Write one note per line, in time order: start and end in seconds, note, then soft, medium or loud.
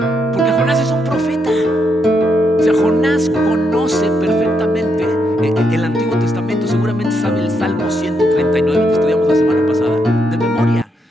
0.00 0.57 C3 medium
0.00 1.11 A#3 medium
0.00 0.37 E4 medium
0.00 1.10 G4 medium
0.39 1.11 E4 medium
0.58 1.11 C3 medium
1.11 1.64 F2 medium
1.11 2.58 D#4 medium
1.47 3.31 A4 medium
1.65 2.20 F2 medium
2.04 3.32 A3 medium
2.21 2.77 F2 medium
2.59 3.32 D#4 medium
2.78 3.33 F2 medium
3.34 3.90 F2 medium
3.34 4.81 D#4 medium
3.72 5.55 A4 medium
3.91 4.44 F2 medium
4.27 5.55 A3 medium
4.45 5.01 F2 medium
4.82 5.55 D#4 soft
5.02 5.37 G2 medium
5.38 5.57 A2 medium
5.56 6.10 A#2 medium
5.56 7.03 D4 medium
5.95 7.78 A#4 medium
6.12 6.68 A#2 medium
6.50 7.81 G#3 medium
6.69 7.80 A#2 medium
7.04 7.77 D4 medium
7.24 7.60 G#2 medium
7.60 7.78 G2 medium
7.79 8.35 F2 medium
7.79 9.27 D#4 medium
8.19 10.02 A4 medium
8.37 8.92 F2 medium
8.75 10.02 A3 medium
8.93 9.48 F2 medium
9.29 10.02 D#4 medium
9.50 9.85 G2 medium
9.86 10.04 A2 medium
10.05 10.57 A#2 medium
10.05 10.82 D4 medium
10.40 10.82 A#4 medium
10.58 10.82 A#2 medium